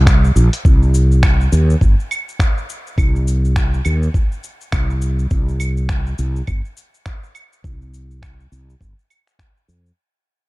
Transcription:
0.00 0.30 C2 loud
0.07 finger snap loud
0.07 kick loud
0.07 closed hi-hat soft
0.07 shaker soft
0.24 shaker soft
0.36 0.48 A#1 loud
0.36 shaker medium
0.53 closed hi-hat medium
0.53 shaker soft
0.65 1.47 C2 medium
0.65 kick loud
0.65 shaker soft
0.83 shaker soft
0.94 shaker medium
1.12 shaker soft
1.23 finger snap loud
1.23 kick medium
1.23 claves medium
1.23 shaker soft
1.41 shaker soft
1.52 1.74 D#2 medium
1.52 shaker medium
1.70 shaker soft
1.81 1.93 G1 medium
1.81 kick loud
1.81 shaker soft
2.00 shaker soft
2.11 claves medium
2.11 shaker medium
2.29 shaker soft
2.40 finger snap loud
2.40 kick loud
2.40 shaker soft
2.58 shaker soft
2.69 shaker medium
2.87 shaker soft
2.98 3.80 C2 medium
2.98 kick loud
2.98 claves medium
2.98 shaker soft
3.16 shaker soft
3.28 shaker medium
3.45 shaker soft
3.56 finger snap loud
3.56 kick loud
3.56 shaker soft
3.74 shaker soft
3.85 4.07 D#2 medium
3.85 claves medium
3.85 shaker medium
4.03 shaker soft
4.14 kick loud
4.14 shaker soft
4.32 shaker soft
4.43 shaker medium
4.61 shaker soft
4.72 5.25 C2 medium
4.72 finger snap loud
4.72 kick loud
4.72 claves medium
4.72 shaker soft
4.90 shaker soft
5.02 shaker medium
5.19 shaker soft
5.31 6.13 C2 medium
5.31 kick loud
5.31 shaker soft
5.48 shaker soft
5.60 claves medium
5.60 shaker medium
5.77 shaker soft
5.89 finger snap medium
5.89 kick loud
5.89 shaker soft
6.07 shaker soft
6.18 6.40 C2 medium
6.18 shaker medium
6.36 shaker soft
6.47 6.60 G1 medium
6.47 kick loud
6.47 claves medium
6.47 shaker soft
6.65 shaker soft
6.77 shaker medium
6.94 shaker soft
7.06 finger snap loud
7.06 kick loud
7.06 shaker soft
7.23 shaker soft
7.35 claves medium
7.35 shaker medium
7.53 shaker soft
7.64 8.46 C2 medium
7.64 kick loud
7.64 shaker soft
7.82 shaker soft
7.94 shaker medium
8.11 shaker soft
8.22 finger snap medium
8.22 kick loud
8.22 claves medium
8.22 shaker soft
8.40 shaker soft
8.52 8.73 C2 medium
8.52 shaker medium
8.70 shaker soft
8.81 8.92 G1 medium
8.81 kick medium
8.81 shaker soft
8.99 shaker soft
9.10 claves medium
9.10 shaker medium
9.27 finger snap soft
9.27 shaker soft
9.39 finger snap medium
9.39 kick medium
9.39 shaker soft
9.57 shaker soft
9.68 9.90 F2 medium
9.68 shaker medium
9.86 shaker soft

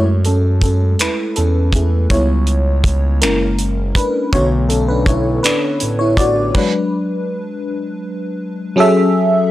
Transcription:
0.00 0.95 F#2 loud
0.00 0.38 G#3 soft
0.00 0.38 A3 soft
0.25 0.61 C#4 soft
0.25 0.62 A4 medium
0.25 closed hi-hat soft
0.61 0.98 C#4 medium
0.61 1.01 A4 medium
0.61 kick medium
0.61 closed hi-hat medium
0.99 1.08 E2 soft
0.99 1.35 E4 medium
0.99 1.34 B4 medium
0.99 finger snap medium
0.99 closed hi-hat medium
1.36 2.07 E2 medium
1.36 2.07 C#4 medium
1.36 2.13 A4 medium
1.36 closed hi-hat soft
1.72 2.07 A3 soft
1.72 2.08 E4 soft
1.72 2.07 G#4 soft
1.72 kick medium
1.72 closed hi-hat medium
2.10 3.24 C#2 loud
2.10 3.18 G3 medium
2.10 3.18 B3 soft
2.10 3.18 E4 medium
2.10 3.25 C#5 medium
2.10 kick medium
2.10 closed hi-hat medium
2.47 closed hi-hat medium
2.84 kick medium
2.84 closed hi-hat medium
3.21 3.92 F#1 medium
3.21 3.71 G#3 medium
3.21 3.71 A#3 soft
3.21 3.92 C#4 medium
3.21 3.71 E4 medium
3.21 3.98 A#4 medium
3.21 finger snap medium
3.21 closed hi-hat medium
3.58 closed hi-hat soft
3.95 4.31 D4 medium
3.95 4.34 B4 medium
3.95 kick medium
3.95 closed hi-hat medium
4.33 5.40 B1 loud
4.33 6.51 D3 medium
4.33 6.51 A3 soft
4.33 6.52 B3 medium
4.33 4.49 F#4 medium
4.33 4.47 C#5 loud
4.33 kick loud
4.33 closed hi-hat medium
4.69 4.88 C#4 medium
4.69 4.88 A4 medium
4.69 closed hi-hat medium
4.88 4.98 D4 medium
4.88 4.97 B4 medium
5.06 5.23 E4 medium
5.06 5.20 C#5 medium
5.06 kick medium
5.06 closed hi-hat medium
5.43 5.52 A1 soft
5.43 5.96 D4 medium
5.43 6.01 B4 loud
5.43 finger snap loud
5.43 closed hi-hat medium
5.80 6.52 A1 medium
5.80 closed hi-hat medium
5.99 6.17 E4 medium
5.99 6.18 C#5 loud
6.17 6.53 F#4 medium
6.17 6.56 D5 loud
6.17 kick medium
6.17 closed hi-hat medium
6.54 7.04 F#3 medium
6.54 7.05 G#3 soft
6.54 8.37 D4 medium
6.54 8.36 B4 medium
6.54 kick medium
6.54 crash medium
8.76 9.51 F#3 loud
8.76 9.51 C#4 medium
8.76 9.51 G#4 loud
8.76 9.51 A4 loud
8.80 9.51 E5 loud

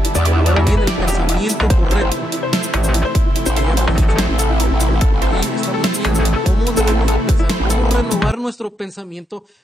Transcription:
0.00 1.66 D3 medium
0.00 1.66 G3 medium
0.00 1.66 B3 medium
0.00 2.38 D4 medium
0.00 1.66 E4 medium
0.00 2.67 G4 medium
0.00 8.32 E5 medium
0.00 2.32 A5 medium
0.05 0.12 E4 medium
0.05 closed hi-hat medium
0.15 0.55 E2 loud
0.15 0.22 D5 loud
0.15 shaker medium
0.25 0.45 E4 medium
0.25 0.32 E4 medium
0.25 0.45 G4 medium
0.25 0.45 D5 medium
0.25 closed hi-hat medium
0.36 0.43 E4 medium
0.46 0.53 D5 medium
0.46 closed hi-hat medium
0.56 0.75 E2 loud
0.56 0.63 E4 medium
0.67 0.74 E4 medium
0.67 kick medium
0.67 closed hi-hat medium
0.77 0.84 B4 loud
0.87 1.07 E4 loud
0.87 0.94 E4 medium
0.87 1.07 G4 medium
0.87 1.07 D5 loud
0.87 snare loud
0.87 closed hi-hat medium
0.98 1.38 E1 loud
0.98 1.05 E4 medium
1.08 1.15 G4 loud
1.08 closed hi-hat medium
1.08 shaker medium
1.18 1.25 E4 medium
1.29 1.36 E4 medium
1.29 closed hi-hat medium
1.49 1.56 E4 medium
1.49 closed hi-hat medium
1.49 shaker medium
1.60 1.69 B1 loud
1.60 1.67 E4 medium
1.70 2.10 A1 loud
1.70 8.28 C3 medium
1.70 8.28 E3 medium
1.70 8.28 A3 medium
1.70 8.32 C4 medium
1.70 8.28 E4 medium
1.70 1.77 C5 loud
1.70 kick loud
1.70 closed hi-hat medium
1.81 1.87 E4 medium
1.91 2.10 E4 medium
1.91 1.98 E4 medium
1.91 2.10 A4 medium
1.91 2.10 C5 medium
1.91 closed hi-hat medium
2.01 2.08 C5 medium
2.01 6.00 C6 medium
2.12 2.18 E4 medium
2.12 closed hi-hat medium
2.18 8.32 A4 loud
2.22 2.29 E4 medium
2.32 2.39 E4 medium
2.32 closed hi-hat medium
2.43 2.50 C5 medium
2.53 2.72 E4 loud
2.53 2.60 E4 medium
2.53 2.72 A4 medium
2.53 2.72 C5 loud
2.53 snare loud
2.53 closed hi-hat medium
2.63 2.70 E4 medium
2.63 shaker medium
2.74 3.03 A1 medium
2.74 2.81 E4 medium
2.74 closed hi-hat medium
2.84 2.91 C5 medium
2.84 shaker medium
2.94 3.01 E4 medium
2.94 closed hi-hat medium
3.05 3.12 C5 loud
3.15 3.22 E4 medium
3.15 kick medium
3.15 closed hi-hat medium
3.26 3.32 E4 medium
3.36 3.43 E4 medium
3.36 closed hi-hat medium
3.46 3.86 A1 loud
3.46 3.53 C5 medium
3.46 shaker medium
3.56 3.76 E4 medium
3.56 3.63 E4 medium
3.56 3.76 A4 medium
3.56 3.76 C5 medium
3.56 closed hi-hat medium
3.67 3.74 E4 medium
3.77 3.84 C5 medium
3.77 closed hi-hat medium
3.88 4.27 A1 loud
3.88 3.94 E4 medium
3.98 4.05 E4 medium
3.98 kick medium
3.98 closed hi-hat medium
4.08 4.15 A4 medium
4.18 4.38 E4 loud
4.18 4.25 E4 medium
4.18 4.38 A4 medium
4.18 4.38 C5 loud
4.18 snare loud
4.18 closed hi-hat medium
4.29 4.69 A1 loud
4.29 4.36 E4 medium
4.39 4.46 A4 medium
4.39 closed hi-hat medium
4.39 shaker medium
4.49 4.56 E4 medium
4.60 4.67 E4 medium
4.60 closed hi-hat medium
4.70 5.00 A1 loud
4.80 4.87 E4 medium
4.80 closed hi-hat medium
4.80 shaker medium
4.91 4.98 E4 medium
5.01 5.41 A1 loud
5.01 5.08 A4 medium
5.01 kick loud
5.01 closed hi-hat medium
5.11 5.18 A3 medium
5.22 5.29 A3 medium
5.22 5.41 E4 medium
5.22 5.41 A4 medium
5.22 5.41 C5 medium
5.22 closed hi-hat medium
5.32 5.39 A4 medium
5.42 5.49 A3 medium
5.42 closed hi-hat medium
5.53 5.60 A3 medium
5.63 5.70 A3 medium
5.63 closed hi-hat medium
5.74 5.81 A4 loud
5.84 5.91 A3 medium
5.84 6.03 E4 loud
5.84 6.03 A4 medium
5.84 6.03 C5 loud
5.84 8.32 B5 medium
5.84 snare loud
5.84 closed hi-hat medium
5.94 6.01 A3 medium
5.94 shaker medium
6.05 6.34 A1 loud
6.05 6.12 A3 medium
6.05 closed hi-hat medium
6.15 6.22 A4 medium
6.15 shaker medium
6.25 6.32 A3 medium
6.25 closed hi-hat medium
6.36 6.43 A4 loud
6.46 6.53 A3 medium
6.46 kick medium
6.46 closed hi-hat medium
6.57 6.63 A3 medium
6.67 6.74 A3 medium
6.67 closed hi-hat medium
6.77 7.17 A1 loud
6.77 6.84 A4 loud
6.77 shaker medium
6.87 6.94 A3 medium
6.87 7.07 E4 medium
6.87 7.07 A4 medium
6.87 7.07 C5 medium
6.87 closed hi-hat medium
6.98 7.05 A3 medium
7.08 7.15 A4 medium
7.08 closed hi-hat medium
7.19 7.25 A3 medium
7.29 7.36 A3 medium
7.29 kick medium
7.29 closed hi-hat medium
7.39 7.46 E4 loud
7.49 7.56 A3 medium
7.49 7.69 E4 loud
7.49 7.69 A4 medium
7.49 7.69 C5 loud
7.49 snare loud
7.49 closed hi-hat medium
7.60 8.00 A1 loud
7.60 7.67 A3 medium
7.70 7.77 A4 loud
7.70 closed hi-hat medium
7.70 shaker medium
7.81 7.87 A3 medium
7.91 7.98 A3 medium
7.91 closed hi-hat medium
8.12 8.18 A3 medium
8.12 closed hi-hat medium
8.12 high tom medium
8.12 shaker medium
8.22 8.31 A1 loud
8.22 8.29 A3 medium
8.22 mid tom medium

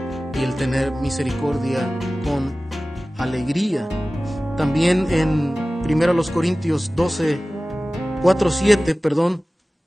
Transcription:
0.00 0.30 F2 medium
0.00 0.32 F3 medium
0.00 0.30 A3 medium
0.00 0.31 C4 medium
0.00 0.30 E4 medium
0.00 0.30 G4 medium
0.10 kick soft
0.10 closed hi-hat soft
0.34 1.01 C2 medium
0.34 1.26 C3 soft
0.34 0.54 A3 medium
0.34 0.60 D4 loud
0.34 0.54 E4 medium
0.34 0.54 G4 medium
0.34 kick medium
0.34 closed hi-hat soft
0.57 1.25 A3 medium
0.57 1.31 C4 medium
0.57 1.25 E4 medium
0.57 1.25 G4 medium
0.57 cross-stick medium
0.57 closed hi-hat soft
0.81 closed hi-hat soft
1.05 1.27 F2 medium
1.05 kick soft
1.05 closed hi-hat soft
1.28 2.21 G#2 soft
1.28 1.51 G#2 medium
1.28 1.72 F#3 soft
1.28 2.72 A#3 loud
1.28 1.73 C4 medium
1.28 1.73 F4 medium
1.28 kick medium
1.28 cross-stick medium
1.28 closed hi-hat soft
1.52 2.19 G#2 loud
1.52 closed hi-hat soft
1.77 1.97 F#3 medium
1.77 1.97 C4 medium
1.77 1.97 F4 medium
1.77 closed hi-hat soft
2.00 2.68 F#3 medium
2.00 2.68 C4 medium
2.00 2.68 F4 medium
2.00 kick soft
2.00 cross-stick medium
2.00 closed hi-hat soft
2.24 2.91 D#2 medium
2.24 3.16 D#3 soft
2.24 kick medium
2.24 closed hi-hat soft
2.47 closed hi-hat soft
2.71 3.03 F#3 medium
2.71 3.04 C4 soft
2.71 3.04 F4 medium
2.71 cross-stick medium
2.71 closed hi-hat soft
2.95 3.17 G#2 medium
2.95 kick soft
2.95 closed hi-hat soft
3.18 3.41 C#2 loud
3.18 4.11 C#3 soft
3.18 3.66 F3 soft
3.18 3.66 A#3 soft
3.18 3.66 D#4 soft
3.71 4.06 G#3 medium
3.90 4.12 G#1 medium
3.90 4.57 F3 medium
3.90 4.57 A#3 medium
3.90 4.58 D#4 medium
4.11 4.36 G#1 medium
4.11 5.06 G#2 medium
4.11 4.18 D#4 medium
4.17 5.09 C#4 loud
4.38 5.05 G#1 medium
4.61 5.05 F3 medium
4.61 5.05 A#3 medium
4.61 5.05 D#4 medium
5.08 5.30 G1 medium
5.08 6.01 G2 medium
5.08 5.39 F3 soft
5.08 5.39 A#3 medium
5.08 5.37 C4 loud
5.08 5.40 C#4 medium
5.35 6.76 A#3 medium
5.56 6.02 F3 medium
5.56 6.01 A#3 medium
5.56 6.02 C#4 medium
5.80 6.02 A#1 medium
6.03 6.25 C2 medium
6.03 6.96 C3 medium
6.03 6.17 E3 medium
6.03 6.18 A#3 medium
6.03 6.18 C#4 medium
6.26 6.94 G2 medium
6.26 6.95 E3 medium
6.26 6.95 A#3 medium
6.26 6.95 C#4 medium
6.98 7.20 F2 loud
6.98 7.91 F2 medium
6.98 7.18 D#3 medium
6.98 7.18 G#3 medium
6.98 7.19 C4 medium
7.22 7.89 D#3 medium
7.22 7.90 G#3 medium
7.22 7.90 C4 medium
7.49 7.99 G#3 medium
7.70 7.92 C2 medium
7.93 8.15 C2 medium
7.93 8.86 C3 medium
7.93 8.41 D#3 soft
7.93 8.41 G#3 medium
7.93 8.41 C4 medium
7.98 8.90 C4 loud
8.17 8.84 C2 medium
8.64 8.90 F#3 medium
8.64 8.90 B3 medium
8.64 8.90 D#4 medium

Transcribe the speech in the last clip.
Y el tener misericordia con alegría. También en 1 Corintios 12, 4, 7, perdón,